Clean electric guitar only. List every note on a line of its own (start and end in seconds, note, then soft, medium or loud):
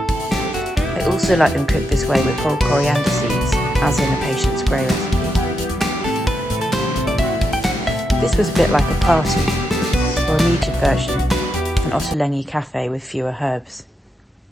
0.00 0.33 A4 loud
0.31 0.54 G4 medium
0.54 0.76 F#4 medium
0.77 1.65 E4 medium
2.15 2.39 G4 medium
2.38 2.61 A4 medium
2.61 2.95 B4 loud
2.96 3.29 D5 loud
3.30 3.51 B4 medium
3.53 3.75 A4 loud
3.76 3.98 B4 medium
3.99 4.22 A4 medium
4.21 4.64 G4 medium
5.81 6.03 G4 medium
6.04 6.26 A4 medium
6.27 6.61 B4 loud
6.62 6.73 A4 medium
6.73 7.07 C5 medium
7.07 7.19 D5 medium
7.19 7.51 E5 loud
7.53 7.58 G5 loud
7.64 7.71 F#5 loud
7.87 8.30 E5 loud
9.48 9.70 G4 medium
9.71 9.94 A4 medium
9.94 10.17 B4 loud
10.17 10.38 D5 loud
10.40 10.46 D5 loud
10.63 11.08 E5 loud
11.09 11.15 D5 loud
11.31 11.55 B4 loud
11.54 11.97 G4 medium